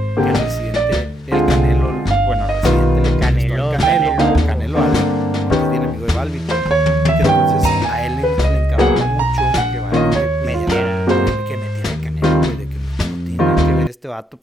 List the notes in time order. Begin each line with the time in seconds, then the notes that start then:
Already playing: G#1 C5
0.17 D3 A#3 C4 G4
0.35 A#1, snare, hi-hat pedal
0.39 D#5
0.74 D5, snare
0.92 D2, brush sweep, snare
1.32 D3 G#3 C4 F4
1.48 C2, snare, hi-hat pedal
1.89 muted upright bass stroke
2.05 G1, brush sweep, snare
2.11 F5
2.49 D#5
2.63 B1 D#3 G3 B3 F4, snare, hi-hat pedal
3.04 snare
3.21 C2, brush sweep, snare
3.79 D2, snare, hi-hat pedal
3.83 G5
4.18 D3 A#3 C4 D#4 F5, snare
4.35 D#2, brush sweep, snare
4.75 D3 A#3 C4 D4
4.93 G2, snare, hi-hat pedal
5.34 snare
5.50 D#2 D#3 B3 C#4 G4, brush sweep, snare
6.08 E2, snare, hi-hat pedal
6.49 C5, snare
6.65 D#2
6.71 C#5
6.86 high tom
7.05 E5, high tom
7.22 G2 D#3 B3 C#4 G4, snare, hi-hat pedal
7.29 G5
7.63 A#5, kick, crash
7.80 D#2, brush sweep, snare
7.85 G#5
8.23 B4
8.38 C#2, snare, hi-hat pedal
8.44 D#5
8.78 F#3 A#3 B3 G#4 F#5, snare
8.96 B1, brush sweep, snare
9.01 G#5
9.19 A#5
9.38 G#5
9.54 A#1 F#5, snare, hi-hat pedal
9.92 D#3 A#3 C#4 F4, snare
9.96 D#5
10.11 D#2 C#5, brush sweep, snare
10.54 F4
10.67 F#2, snare, hi-hat pedal
10.72 A#4
11.07 C3 G#3 A#3 F#4 C5, snare
11.27 G#2, brush sweep, snare
11.84 D#2, snare, hi-hat pedal
12.22 D#3 G3 C4 F4, snare
12.42 C#2, brush sweep, snare
12.99 F2, snare, hi-hat pedal
13.39 D#3 G3 C4 F4
13.57 D#2, brush sweep, snare